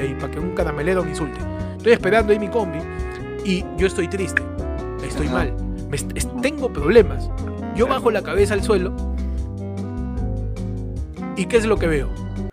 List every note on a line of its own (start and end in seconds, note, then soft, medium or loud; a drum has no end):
0.00 0.36 D#2 medium
0.00 0.57 D#3 medium
0.00 0.36 C4 medium
0.00 0.54 D#4 soft
0.00 0.36 D#4 medium
0.00 0.43 G4 loud
0.00 0.59 G#4 loud
0.00 0.56 C5 soft
0.00 0.58 G5 medium
0.19 cross-stick medium
0.19 closed hi-hat soft
0.39 0.49 G#1 medium
0.39 0.96 F#3 medium
0.39 0.96 A3 medium
0.39 0.96 D#4 medium
0.39 1.00 A4 loud
0.39 kick soft
0.39 closed hi-hat soft
0.56 1.35 B1 loud
0.56 1.37 B2 medium
0.56 2.14 D#4 soft
0.56 1.88 F#4 loud
0.56 2.15 A4 soft
0.56 kick medium
0.56 closed hi-hat soft
0.60 2.16 B4 soft
0.60 2.17 F#5 medium
0.79 closed hi-hat soft
0.99 1.38 F#3 medium
0.99 1.39 A3 medium
0.99 1.39 D#4 medium
0.99 1.44 F#4 loud
0.99 cross-stick medium
0.99 closed hi-hat soft
1.19 kick soft
1.19 closed hi-hat soft
1.39 2.17 F#2 medium
1.39 1.58 F#2 medium
1.39 1.73 D#4 loud
1.39 kick medium
1.39 closed hi-hat soft
1.59 1.96 F#2 medium
1.59 1.96 F#3 medium
1.59 1.96 A3 medium
1.59 1.96 D#4 medium
1.59 cross-stick medium
1.59 closed hi-hat soft
1.79 closed hi-hat soft
1.99 2.08 C#2 medium
1.99 2.56 B3 medium
1.99 2.56 C#4 medium
1.99 2.83 E4 loud
1.99 2.56 G#4 medium
1.99 kick soft
1.99 closed hi-hat soft
2.17 2.94 E2 loud
2.17 2.97 E3 medium
2.17 3.55 C#4 medium
2.17 3.55 G#4 soft
2.17 3.75 G#4 loud
2.17 kick medium
2.17 cross-stick medium
2.17 closed hi-hat soft
2.21 3.57 B4 soft
2.21 3.58 E5 medium
2.39 closed hi-hat soft
2.58 3.15 B3 medium
2.58 3.15 C#4 medium
2.58 3.16 G#4 medium
2.58 closed hi-hat soft
2.79 3.23 F#4 loud
2.79 kick soft
2.79 cross-stick medium
2.79 closed hi-hat soft
2.99 3.17 B1 medium
2.99 3.76 B2 medium
2.99 kick medium
2.99 closed hi-hat soft
3.18 3.56 B1 medium
3.18 3.55 B3 medium
3.18 3.56 C#4 medium
3.18 3.56 G#4 medium
3.18 3.62 G#4 loud
3.18 closed hi-hat soft
3.39 cross-stick medium
3.39 closed hi-hat soft
3.57 3.68 D#2 medium
3.57 4.15 C4 medium
3.57 3.78 C#4 soft
3.57 4.15 D#4 medium
3.57 4.19 F4 loud
3.57 3.76 G#4 soft
3.57 4.16 G#4 medium
3.57 3.79 B4 soft
3.57 3.79 C#5 soft
3.57 kick soft
3.57 closed hi-hat soft
3.75 4.54 F2 loud
3.75 4.56 F3 soft
3.75 4.55 F4 medium
3.75 4.54 F4 medium
3.75 4.56 G#4 soft
3.75 kick medium
3.75 closed hi-hat soft
3.79 4.57 C5 soft
3.79 4.58 F5 medium
3.98 closed hi-hat soft
4.17 4.56 C4 medium
4.17 4.62 D4 medium
4.17 4.56 G#4 medium
4.17 cross-stick medium
4.17 closed hi-hat soft
4.38 kick soft
4.38 closed hi-hat soft
4.55 4.78 D2 medium
4.55 5.36 D3 medium
4.55 4.75 A3 medium
4.55 4.75 C4 medium
4.55 5.33 D4 medium
4.55 4.75 F#4 medium
4.55 5.36 A4 soft
4.55 5.14 A4 medium
4.55 kick medium
4.55 closed hi-hat soft
4.59 4.82 E4 medium
4.59 5.37 C5 soft
4.59 5.38 F#5 medium
4.78 5.15 A1 medium
4.78 5.15 A3 medium
4.78 5.15 C4 medium
4.78 5.15 F#4 medium
4.78 5.19 F#4 medium
4.78 cross-stick medium
4.78 closed hi-hat soft
4.98 snare soft
5.11 snare medium
5.18 5.27 D2 medium
5.18 5.58 D4 medium
5.18 5.59 F#4 medium
5.18 5.76 B4 medium
5.25 snare medium
5.35 5.75 G1 loud
5.35 6.16 G2 soft
5.35 6.93 D4 medium
5.35 6.94 F#4 medium
5.35 kick medium
5.35 cross-stick medium
5.35 closed hi-hat soft
5.39 6.95 B4 soft
5.39 6.96 F#5 medium
5.58 5.95 F#3 medium
5.58 5.95 B3 medium
5.58 5.95 D4 medium
5.58 closed hi-hat soft
5.78 6.15 G1 medium
5.78 closed hi-hat soft
5.98 6.55 F#3 medium
5.98 6.55 B3 medium
5.98 6.55 D4 medium
5.98 cross-stick medium
5.98 closed hi-hat soft
6.18 6.74 D2 medium
6.18 6.96 D3 medium
6.18 kick medium
6.18 closed hi-hat soft
6.24 6.39 B3 medium
6.38 6.64 D4 medium
6.38 closed hi-hat soft
6.58 6.85 F#3 medium
6.58 6.85 B3 medium
6.58 6.85 D4 medium
6.58 cross-stick medium
6.58 closed hi-hat soft
6.63 6.80 F#4 medium
6.78 6.96 G1 medium
6.78 7.04 A4 loud
6.78 kick medium
6.78 closed hi-hat soft
6.95 7.35 F1 loud
6.95 7.76 F2 medium
6.95 7.24 D#3 medium
6.95 7.74 D#4 soft
6.95 7.75 G#4 soft
6.95 7.76 C5 soft
6.95 kick medium
6.95 closed hi-hat soft
6.99 7.24 G#3 medium
6.99 7.24 C4 medium
6.99 7.18 G#4 medium
6.99 7.77 F5 medium
7.16 7.31 F4 medium
7.16 closed hi-hat soft
7.30 7.45 C4 medium
7.38 7.75 F2 medium
7.38 7.50 D#3 medium
7.38 7.50 G#3 medium
7.38 7.50 C4 medium
7.38 cross-stick medium
7.38 closed hi-hat soft
7.43 7.60 G#3 medium
7.58 7.94 G#3 medium
7.58 7.94 C4 medium
7.58 7.95 D4 medium
7.58 closed hi-hat soft
7.62 7.85 A#3 medium
7.75 8.33 A#1 medium
7.75 8.55 A#2 medium
7.75 8.54 C4 medium
7.75 8.55 G#4 soft
7.75 kick medium
7.75 closed hi-hat soft
7.79 8.56 A#4 soft
7.79 8.57 D5 medium
7.84 8.00 G#3 medium
7.97 8.54 G#3 medium
7.97 8.54 C4 medium
7.97 8.54 D4 medium
7.97 cross-stick medium
7.97 closed hi-hat soft
8.02 8.25 G3 medium
8.18 closed hi-hat soft
8.23 8.43 A3 medium
8.38 8.56 G2 medium
8.38 8.65 A#3 medium
8.38 kick medium
8.38 closed hi-hat soft
8.54 8.95 C2 loud
8.54 9.35 C3 medium
8.54 8.83 G3 soft
8.54 10.12 B3 soft
8.54 8.83 B3 medium
8.54 10.13 G4 soft
8.54 kick medium
8.54 cross-stick medium
8.54 closed hi-hat soft
8.59 8.83 E4 medium
8.59 10.14 B4 soft
8.59 10.15 E5 soft
8.63 9.20 B3 medium
8.78 closed hi-hat soft
8.98 9.34 C2 medium
8.98 9.14 G3 medium
8.98 9.14 B3 medium
8.98 9.15 E4 medium
8.98 closed hi-hat soft
9.17 9.74 G3 medium
9.17 9.74 B3 medium
9.17 9.74 E4 medium
9.17 cross-stick medium
9.17 closed hi-hat soft
9.38 9.93 G2 medium
9.38 10.15 G2 medium
9.38 kick medium
9.38 closed hi-hat soft
9.57 9.84 G3 medium
9.57 closed hi-hat soft
9.77 10.02 G3 medium
9.77 10.02 B3 medium
9.77 10.03 E4 medium
9.77 cross-stick medium
9.77 closed hi-hat soft
9.83 10.20 B3 medium
9.97 10.16 C2 medium
9.97 kick medium
9.97 closed hi-hat soft
10.14 10.54 G#1 loud
10.14 10.95 G#2 medium
10.14 10.43 A#3 medium
10.14 11.71 C4 medium
10.14 11.72 G#4 soft
10.14 kick medium
10.14 closed hi-hat soft
10.18 10.43 F#3 medium
10.18 10.43 C4 medium
10.18 11.73 A#4 soft
10.18 11.74 F#5 medium
10.37 closed hi-hat soft
10.56 10.94 G#1 medium
10.56 10.96 F#3 medium
10.56 10.97 A#3 medium
10.56 10.97 C4 medium
10.56 cross-stick medium
10.56 closed hi-hat soft
10.77 closed hi-hat soft
10.96 11.52 D#2 medium
10.96 11.74 D#3 medium
10.96 kick medium
10.96 closed hi-hat soft
11.17 11.33 F#3 medium
11.17 11.34 A#3 medium
11.17 11.34 C4 medium
11.17 cross-stick medium
11.17 closed hi-hat soft
11.21 11.45 C4 medium
11.36 11.62 F#3 medium
11.36 11.62 A#3 medium
11.36 11.63 C4 medium
11.36 closed hi-hat soft
11.43 11.79 D#4 medium
11.56 11.75 G#1 medium
11.56 closed hi-hat soft
11.73 12.13 G1 loud
11.73 12.50 D4 soft
11.73 12.50 G5 soft
11.73 12.50 B5 medium
11.73 12.50 F#6 medium
11.73 kick medium
11.73 cross-stick medium
11.73 closed hi-hat soft
11.77 12.50 G2 medium
11.77 12.14 F#3 soft
11.77 12.14 B3 soft
11.77 12.14 D4 medium
11.77 12.50 B4 soft
11.77 12.50 F#5 soft
11.96 closed hi-hat soft
12.16 12.50 G1 medium
12.16 12.28 F#3 medium
12.16 12.28 B3 medium
12.16 12.28 D4 medium
12.16 closed hi-hat soft
12.36 12.50 G3 medium
12.36 12.50 D4 medium
12.36 12.50 F#4 medium
12.36 cross-stick medium
12.36 closed hi-hat soft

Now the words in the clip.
ahí para que un caramelero me insulte. Estoy esperando ahí mi combi y yo estoy triste. Estoy mal. tengo problemas. Yo bajo la cabeza al suelo. ¿Y qué es lo que veo?